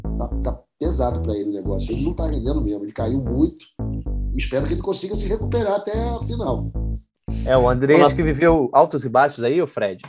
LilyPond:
\new Staff \with { instrumentName = "Analog synth bass" } { \clef bass \time 4/4 \key a \minor \tempo 4 = 112 a,,8 a,,8 r8 c,8 e,8 r8 g,,8 gis,,8 | a,,8 a,,8 r8 g,,8 c,8 r8 a,,8 g,,8~ | g,,8 g,,8 r8 f,,8 g,,8 r8 c,8 gis,,8 | a,,8 a,,8 r8 a,,8 g,,8 r8 c,16 a,,16 r16 g,,16 | }